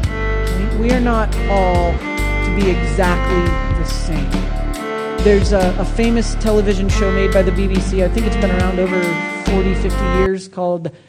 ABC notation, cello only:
X:1
M:4/4
L:1/16
Q:"Swing 16ths" 1/4=70
K:Gdor
V:1 name="Cello"
A,3 z3 B,3 D3 B,2 C2- | C2 z4 A,3 z6 z | A,3 z3 B,3 D3 B,2 C2 |]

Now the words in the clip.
Okay? We are not all to be exactly the same. There's a, a, famous television show made by the BBC, I think it's been around over 40, 50 years, called